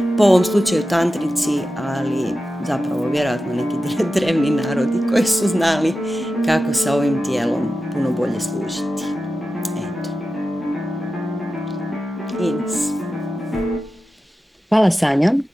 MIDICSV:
0, 0, Header, 1, 2, 480
1, 0, Start_track
1, 0, Tempo, 398671
1, 915, Time_signature, 4, 2, 24, 8
1, 17693, End_track
2, 0, Start_track
2, 0, Title_t, "Clean electric guitar"
2, 0, Program_c, 0, 27
2, 0, Note_on_c, 0, 48, 72
2, 0, Note_on_c, 0, 58, 83
2, 241, Note_off_c, 0, 48, 0
2, 246, Note_off_c, 0, 58, 0
2, 267, Note_on_c, 0, 48, 72
2, 273, Note_on_c, 0, 58, 79
2, 414, Note_off_c, 0, 48, 0
2, 417, Note_off_c, 0, 58, 0
2, 429, Note_on_c, 0, 48, 74
2, 434, Note_on_c, 0, 57, 89
2, 721, Note_off_c, 0, 48, 0
2, 724, Note_off_c, 0, 57, 0
2, 746, Note_on_c, 0, 48, 65
2, 756, Note_on_c, 0, 57, 72
2, 894, Note_off_c, 0, 48, 0
2, 899, Note_off_c, 0, 57, 0
2, 909, Note_on_c, 0, 41, 84
2, 918, Note_on_c, 0, 48, 91
2, 1202, Note_off_c, 0, 41, 0
2, 1206, Note_off_c, 0, 48, 0
2, 1229, Note_on_c, 0, 41, 68
2, 1236, Note_on_c, 0, 48, 74
2, 1376, Note_off_c, 0, 41, 0
2, 1379, Note_off_c, 0, 48, 0
2, 1390, Note_on_c, 0, 41, 69
2, 1398, Note_on_c, 0, 50, 90
2, 1683, Note_off_c, 0, 41, 0
2, 1687, Note_off_c, 0, 50, 0
2, 1718, Note_on_c, 0, 41, 71
2, 1719, Note_on_c, 0, 50, 79
2, 1861, Note_off_c, 0, 41, 0
2, 1862, Note_off_c, 0, 50, 0
2, 1876, Note_on_c, 0, 41, 71
2, 1882, Note_on_c, 0, 51, 87
2, 2166, Note_off_c, 0, 41, 0
2, 2169, Note_off_c, 0, 51, 0
2, 2203, Note_on_c, 0, 41, 68
2, 2204, Note_on_c, 0, 51, 80
2, 2344, Note_off_c, 0, 41, 0
2, 2344, Note_off_c, 0, 51, 0
2, 2363, Note_on_c, 0, 41, 67
2, 2368, Note_on_c, 0, 50, 85
2, 2650, Note_off_c, 0, 41, 0
2, 2652, Note_off_c, 0, 50, 0
2, 2679, Note_on_c, 0, 41, 67
2, 2686, Note_on_c, 0, 50, 71
2, 2819, Note_off_c, 0, 41, 0
2, 2826, Note_off_c, 0, 50, 0
2, 2834, Note_on_c, 0, 41, 78
2, 2840, Note_on_c, 0, 48, 83
2, 3126, Note_off_c, 0, 41, 0
2, 3129, Note_off_c, 0, 48, 0
2, 3165, Note_on_c, 0, 41, 70
2, 3167, Note_on_c, 0, 48, 76
2, 3306, Note_off_c, 0, 41, 0
2, 3307, Note_off_c, 0, 48, 0
2, 3320, Note_on_c, 0, 41, 76
2, 3325, Note_on_c, 0, 50, 79
2, 3609, Note_off_c, 0, 41, 0
2, 3612, Note_off_c, 0, 50, 0
2, 3638, Note_on_c, 0, 41, 70
2, 3647, Note_on_c, 0, 50, 71
2, 3782, Note_off_c, 0, 41, 0
2, 3787, Note_off_c, 0, 50, 0
2, 3796, Note_on_c, 0, 41, 72
2, 3805, Note_on_c, 0, 51, 91
2, 4087, Note_off_c, 0, 41, 0
2, 4092, Note_off_c, 0, 51, 0
2, 4126, Note_on_c, 0, 41, 68
2, 4134, Note_on_c, 0, 51, 73
2, 4267, Note_off_c, 0, 41, 0
2, 4271, Note_off_c, 0, 51, 0
2, 4288, Note_on_c, 0, 41, 75
2, 4295, Note_on_c, 0, 50, 95
2, 4573, Note_off_c, 0, 41, 0
2, 4577, Note_off_c, 0, 50, 0
2, 4604, Note_on_c, 0, 41, 74
2, 4611, Note_on_c, 0, 50, 83
2, 4746, Note_off_c, 0, 41, 0
2, 4750, Note_off_c, 0, 50, 0
2, 4772, Note_on_c, 0, 48, 74
2, 4776, Note_on_c, 0, 55, 84
2, 5056, Note_off_c, 0, 48, 0
2, 5058, Note_off_c, 0, 55, 0
2, 5086, Note_on_c, 0, 48, 73
2, 5093, Note_on_c, 0, 55, 85
2, 5227, Note_off_c, 0, 48, 0
2, 5231, Note_off_c, 0, 55, 0
2, 5244, Note_on_c, 0, 48, 79
2, 5248, Note_on_c, 0, 57, 96
2, 5532, Note_off_c, 0, 48, 0
2, 5534, Note_off_c, 0, 57, 0
2, 5561, Note_on_c, 0, 48, 77
2, 5564, Note_on_c, 0, 57, 88
2, 5705, Note_off_c, 0, 48, 0
2, 5706, Note_off_c, 0, 57, 0
2, 5728, Note_on_c, 0, 48, 75
2, 5730, Note_on_c, 0, 58, 88
2, 6014, Note_off_c, 0, 48, 0
2, 6015, Note_off_c, 0, 58, 0
2, 6043, Note_on_c, 0, 48, 71
2, 6049, Note_on_c, 0, 58, 80
2, 6186, Note_off_c, 0, 48, 0
2, 6189, Note_off_c, 0, 58, 0
2, 6204, Note_on_c, 0, 48, 83
2, 6213, Note_on_c, 0, 57, 82
2, 6492, Note_off_c, 0, 48, 0
2, 6496, Note_off_c, 0, 57, 0
2, 6522, Note_on_c, 0, 48, 70
2, 6529, Note_on_c, 0, 57, 77
2, 6665, Note_off_c, 0, 48, 0
2, 6669, Note_off_c, 0, 57, 0
2, 6685, Note_on_c, 0, 48, 77
2, 6696, Note_on_c, 0, 55, 82
2, 6973, Note_off_c, 0, 48, 0
2, 6978, Note_off_c, 0, 55, 0
2, 7000, Note_on_c, 0, 48, 78
2, 7007, Note_on_c, 0, 55, 73
2, 7144, Note_off_c, 0, 48, 0
2, 7148, Note_off_c, 0, 55, 0
2, 7162, Note_on_c, 0, 48, 75
2, 7167, Note_on_c, 0, 57, 83
2, 7451, Note_off_c, 0, 48, 0
2, 7453, Note_off_c, 0, 57, 0
2, 7478, Note_on_c, 0, 48, 66
2, 7488, Note_on_c, 0, 57, 80
2, 7624, Note_off_c, 0, 48, 0
2, 7629, Note_off_c, 0, 57, 0
2, 7641, Note_on_c, 0, 48, 81
2, 7646, Note_on_c, 0, 58, 86
2, 7930, Note_off_c, 0, 48, 0
2, 7933, Note_off_c, 0, 58, 0
2, 7962, Note_on_c, 0, 48, 74
2, 7966, Note_on_c, 0, 58, 73
2, 8106, Note_off_c, 0, 48, 0
2, 8108, Note_off_c, 0, 58, 0
2, 8118, Note_on_c, 0, 48, 78
2, 8124, Note_on_c, 0, 57, 89
2, 8409, Note_off_c, 0, 48, 0
2, 8412, Note_off_c, 0, 57, 0
2, 8441, Note_on_c, 0, 48, 65
2, 8450, Note_on_c, 0, 57, 75
2, 8585, Note_off_c, 0, 48, 0
2, 8590, Note_off_c, 0, 57, 0
2, 8598, Note_on_c, 0, 43, 78
2, 8604, Note_on_c, 0, 50, 87
2, 8889, Note_off_c, 0, 43, 0
2, 8892, Note_off_c, 0, 50, 0
2, 8924, Note_on_c, 0, 43, 67
2, 8931, Note_on_c, 0, 50, 77
2, 9066, Note_off_c, 0, 43, 0
2, 9070, Note_off_c, 0, 50, 0
2, 9085, Note_on_c, 0, 43, 73
2, 9089, Note_on_c, 0, 52, 85
2, 9372, Note_off_c, 0, 43, 0
2, 9374, Note_off_c, 0, 52, 0
2, 9412, Note_on_c, 0, 43, 66
2, 9419, Note_on_c, 0, 52, 77
2, 9546, Note_off_c, 0, 43, 0
2, 9554, Note_off_c, 0, 52, 0
2, 9560, Note_on_c, 0, 43, 80
2, 9568, Note_on_c, 0, 53, 76
2, 9850, Note_off_c, 0, 43, 0
2, 9854, Note_off_c, 0, 53, 0
2, 9889, Note_on_c, 0, 43, 74
2, 9891, Note_on_c, 0, 53, 80
2, 10024, Note_off_c, 0, 43, 0
2, 10030, Note_off_c, 0, 53, 0
2, 10038, Note_on_c, 0, 43, 77
2, 10044, Note_on_c, 0, 52, 83
2, 10329, Note_off_c, 0, 43, 0
2, 10332, Note_off_c, 0, 52, 0
2, 10365, Note_on_c, 0, 43, 72
2, 10370, Note_on_c, 0, 52, 81
2, 10507, Note_off_c, 0, 43, 0
2, 10509, Note_off_c, 0, 52, 0
2, 10522, Note_on_c, 0, 43, 87
2, 10528, Note_on_c, 0, 50, 81
2, 10811, Note_off_c, 0, 43, 0
2, 10813, Note_off_c, 0, 50, 0
2, 10842, Note_on_c, 0, 43, 73
2, 10848, Note_on_c, 0, 50, 73
2, 10985, Note_off_c, 0, 43, 0
2, 10988, Note_off_c, 0, 50, 0
2, 11012, Note_on_c, 0, 43, 68
2, 11020, Note_on_c, 0, 52, 79
2, 11296, Note_off_c, 0, 43, 0
2, 11300, Note_off_c, 0, 52, 0
2, 11329, Note_on_c, 0, 43, 75
2, 11332, Note_on_c, 0, 52, 81
2, 11469, Note_off_c, 0, 43, 0
2, 11470, Note_off_c, 0, 52, 0
2, 11485, Note_on_c, 0, 43, 72
2, 11496, Note_on_c, 0, 53, 86
2, 11772, Note_off_c, 0, 43, 0
2, 11777, Note_off_c, 0, 53, 0
2, 11817, Note_on_c, 0, 43, 70
2, 11824, Note_on_c, 0, 53, 86
2, 11952, Note_off_c, 0, 43, 0
2, 11956, Note_off_c, 0, 53, 0
2, 11974, Note_on_c, 0, 43, 76
2, 11978, Note_on_c, 0, 52, 89
2, 12256, Note_off_c, 0, 43, 0
2, 12259, Note_off_c, 0, 52, 0
2, 12287, Note_on_c, 0, 43, 73
2, 12290, Note_on_c, 0, 52, 74
2, 12427, Note_off_c, 0, 43, 0
2, 12429, Note_off_c, 0, 52, 0
2, 12450, Note_on_c, 0, 43, 83
2, 12455, Note_on_c, 0, 50, 85
2, 12734, Note_off_c, 0, 43, 0
2, 12737, Note_off_c, 0, 50, 0
2, 12775, Note_on_c, 0, 43, 72
2, 12786, Note_on_c, 0, 50, 78
2, 12911, Note_off_c, 0, 43, 0
2, 12917, Note_off_c, 0, 50, 0
2, 12930, Note_on_c, 0, 43, 78
2, 12937, Note_on_c, 0, 52, 90
2, 13214, Note_off_c, 0, 43, 0
2, 13217, Note_off_c, 0, 52, 0
2, 13246, Note_on_c, 0, 43, 77
2, 13251, Note_on_c, 0, 52, 83
2, 13386, Note_off_c, 0, 43, 0
2, 13389, Note_off_c, 0, 52, 0
2, 13399, Note_on_c, 0, 43, 74
2, 13407, Note_on_c, 0, 53, 95
2, 13688, Note_off_c, 0, 43, 0
2, 13692, Note_off_c, 0, 53, 0
2, 13720, Note_on_c, 0, 43, 72
2, 13729, Note_on_c, 0, 53, 71
2, 13863, Note_off_c, 0, 43, 0
2, 13867, Note_off_c, 0, 53, 0
2, 13883, Note_on_c, 0, 43, 73
2, 13889, Note_on_c, 0, 52, 91
2, 14170, Note_off_c, 0, 43, 0
2, 14173, Note_off_c, 0, 52, 0
2, 14198, Note_on_c, 0, 43, 76
2, 14204, Note_on_c, 0, 52, 79
2, 14342, Note_off_c, 0, 43, 0
2, 14345, Note_off_c, 0, 52, 0
2, 14353, Note_on_c, 0, 48, 87
2, 14353, Note_on_c, 0, 55, 90
2, 14644, Note_off_c, 0, 48, 0
2, 14644, Note_off_c, 0, 55, 0
2, 14672, Note_on_c, 0, 48, 73
2, 14681, Note_on_c, 0, 55, 87
2, 14819, Note_off_c, 0, 48, 0
2, 14823, Note_off_c, 0, 55, 0
2, 14838, Note_on_c, 0, 48, 80
2, 14841, Note_on_c, 0, 57, 89
2, 15127, Note_off_c, 0, 48, 0
2, 15128, Note_off_c, 0, 57, 0
2, 15153, Note_on_c, 0, 48, 69
2, 15161, Note_on_c, 0, 57, 83
2, 15298, Note_off_c, 0, 48, 0
2, 15302, Note_off_c, 0, 57, 0
2, 15318, Note_on_c, 0, 43, 67
2, 15325, Note_on_c, 0, 50, 87
2, 15606, Note_off_c, 0, 43, 0
2, 15610, Note_off_c, 0, 50, 0
2, 15638, Note_on_c, 0, 43, 65
2, 15646, Note_on_c, 0, 53, 78
2, 15780, Note_off_c, 0, 43, 0
2, 15785, Note_off_c, 0, 53, 0
2, 15798, Note_on_c, 0, 43, 73
2, 15803, Note_on_c, 0, 52, 87
2, 16086, Note_off_c, 0, 43, 0
2, 16088, Note_off_c, 0, 52, 0
2, 16122, Note_on_c, 0, 43, 64
2, 16129, Note_on_c, 0, 52, 77
2, 16262, Note_off_c, 0, 43, 0
2, 16265, Note_off_c, 0, 52, 0
2, 16276, Note_on_c, 0, 48, 89
2, 16285, Note_on_c, 0, 58, 94
2, 16291, Note_on_c, 0, 64, 103
2, 16296, Note_on_c, 0, 69, 93
2, 16532, Note_off_c, 0, 48, 0
2, 16537, Note_off_c, 0, 58, 0
2, 16540, Note_off_c, 0, 64, 0
2, 16542, Note_off_c, 0, 69, 0
2, 17693, End_track
0, 0, End_of_file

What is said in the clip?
Po ovom slučaju tantrici, ali zapravo vjerojatno neki drevni narodi koji su znali kako sa ovim tijelom puno bolje služiti. Eto. Ines. Hvala Sanja.